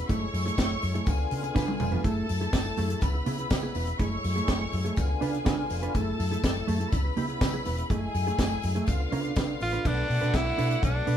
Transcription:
Already playing: E4
0.09 F#1 A2 G#3 A3 E4 G#4 C#5 C#6, kick, closed hi-hat, tambourine
0.22 muted clean electric guitar stroke
0.34 F#2, muted clean electric guitar stroke, open hi-hat, tambourine
0.46 A3 E4 G#4, closed hi-hat
0.58 F#1 A3 E4 G#4, kick, snare, closed hi-hat, tambourine
0.70 muted clean electric guitar stroke
0.82 F#2, muted clean electric guitar stroke, open hi-hat, tambourine
0.94 A3 E4 G#4, closed hi-hat
1.06 C#2 D3 B3 F4 G#4 G#5, muted clean electric guitar stroke, kick, closed hi-hat, tambourine
1.18 muted clean electric guitar stroke
1.31 C#3, open hi-hat
1.43 muted clean electric guitar stroke, closed hi-hat
1.55 C#3 D4 F4 B4, kick, snare, tambourine
1.68 muted clean electric guitar stroke, high tom
1.80 F1, muted clean electric guitar stroke, mid tom, tambourine
1.92 D4 F4 B4, floor tom
2.04 F#1 A2 A3 E4 G#4 A4 A5, kick, closed hi-hat, tambourine
2.29 F#2, open hi-hat, tambourine
2.41 A3 E4 G#4, closed hi-hat
2.53 F#1, muted clean electric guitar stroke, kick, snare, closed hi-hat, tambourine
2.65 muted clean electric guitar stroke
2.77 F#2 A3 E4 G#4, open hi-hat, tambourine
2.89 A3 E4 G#4, closed hi-hat
3.01 C#2 C#3 B3 B4 B5, muted clean electric guitar stroke, kick, closed hi-hat, tambourine
3.14 muted clean electric guitar stroke
3.26 C#3 B3 E4 G#4, open hi-hat, tambourine
3.38 B3 E4 G#4, closed hi-hat
3.50 C#3, kick, snare, closed hi-hat, tambourine
3.63 B3 E4 G#4
3.75 E1 B3 E4 B4, open hi-hat, tambourine
3.87 muted clean electric guitar stroke, closed hi-hat
3.99 F#1 A2 G#3 A3 E4 G#4 C#5 C#6, kick, closed hi-hat, tambourine
4.12 muted clean electric guitar stroke
4.24 F#2, muted clean electric guitar stroke, open hi-hat, tambourine
4.36 A3 E4 G#4, closed hi-hat
4.48 F#1 A3 E4 G#4, kick, snare, closed hi-hat, tambourine
4.60 muted clean electric guitar stroke
4.72 F#2, muted clean electric guitar stroke, open hi-hat, tambourine
4.85 A3 E4 G#4, closed hi-hat
4.96 C#2 D3 B3 F4 G#4 G#5, kick, closed hi-hat, tambourine
5.09 muted clean electric guitar stroke
5.21 C#3 D4 F4 B4, open hi-hat, tambourine
5.33 muted clean electric guitar stroke, closed hi-hat
5.45 C#3 D4 F4 B4, kick, snare, closed hi-hat, tambourine
5.58 muted clean electric guitar stroke
5.70 F1, muted clean electric guitar stroke, open hi-hat, tambourine
5.83 D4 F4 B4, closed hi-hat
5.94 F#1 A2 A3 E4 G#4 A4 A5, kick, closed hi-hat, tambourine
6.19 F#2, muted clean electric guitar stroke, open hi-hat, tambourine
6.31 A3 E4 G#4, closed hi-hat
6.44 F#1, kick, snare, closed hi-hat, tambourine
6.56 muted clean electric guitar stroke
6.68 F#2 A3 E4 G#4, open hi-hat, tambourine
6.80 A3 E4 G#4, closed hi-hat
6.92 C#2 C#3 B3 B4 B5, kick, closed hi-hat, tambourine
7.05 muted clean electric guitar stroke
7.17 C#3 B3 E4 G#4, open hi-hat
7.29 B3 E4 G#4, closed hi-hat
7.41 C#3, muted clean electric guitar stroke, kick, snare, closed hi-hat, tambourine
7.54 B3 E4 G#4
7.65 E1 B3 E4 B4, open hi-hat, tambourine
7.78 muted clean electric guitar stroke, closed hi-hat
7.89 F#1 A2 G#3 A3 E4 G#4 G#5, kick, closed hi-hat
8.03 muted clean electric guitar stroke
8.14 F#2, muted clean electric guitar stroke, open hi-hat, tambourine
8.27 A3 E4 G#4, closed hi-hat
8.38 F#1 A3 E4 G#4, kick, snare, closed hi-hat, tambourine
8.52 muted clean electric guitar stroke
8.62 F#2, muted clean electric guitar stroke, open hi-hat, tambourine
8.75 A3 E4 G#4, closed hi-hat
8.87 C#2 D3 B3 F4 F5, kick, closed hi-hat, tambourine
9.00 muted clean electric guitar stroke
9.12 C#3 D4 F4 B4, open hi-hat, tambourine
9.24 muted clean electric guitar stroke, closed hi-hat
9.36 C#3 D4 F4 B4, kick, snare, closed hi-hat, tambourine
9.48 muted clean electric guitar stroke
9.60 A1 F4, muted clean electric guitar stroke, open hi-hat, tambourine
9.72 D4 F4 B4, closed hi-hat
9.85 B1 B2 A3 D4 F#4 A4 B4 F#5, kick, crash
10.09 B2, muted clean electric guitar stroke, open hi-hat
10.21 B2 D4 A4 B4, snare, closed hi-hat
10.34 B1 E4, kick, snare, closed hi-hat
10.47 muted clean electric guitar stroke
10.58 B2 D4 A4 B4, open hi-hat
10.71 muted clean electric guitar stroke, closed hi-hat
10.83 B1 D4, kick, closed hi-hat
10.94 muted clean electric guitar stroke
11.07 B2 D4 A4 B4, open hi-hat

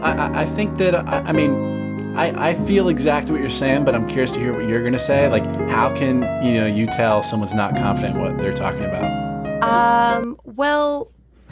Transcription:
0.06 D#2 D#3 F#3 C#4 D#4 D#5
1.12 C#4 C#5
1.33 G#2 D#3 F#3 C4 C5
1.97 G#4
2.15 F#4
2.31 F4
2.45 D#4
2.57 C#2 C#3
2.68 B3
3.29 F#4
3.67 D#3 G#3 E4
3.71 C#4
3.90 F4
4.29 G4
4.33 G#4
4.53 B4
4.96 D#5
5.12 F#2 C#3
5.19 E3 A#3 E5
5.59 G#4
5.83 C#5
6.22 E5
6.46 D#5
6.88 F#5
7.11 G#5
7.51 F#5
7.70 C#2 C#3 F3
7.75 B2 F5
8.15 G#4
8.39 B4
8.81 D#5
8.99 D#3 G#3 C#4 F5
9.45 D#5
9.66 C#5
10.10 C5

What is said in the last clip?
I, I, I think that I, I mean, I, I feel exactly what you're saying, but I'm curious to hear what you're going to say. Like, how can you know you tell someone's not confident in what they're talking about? Um, well,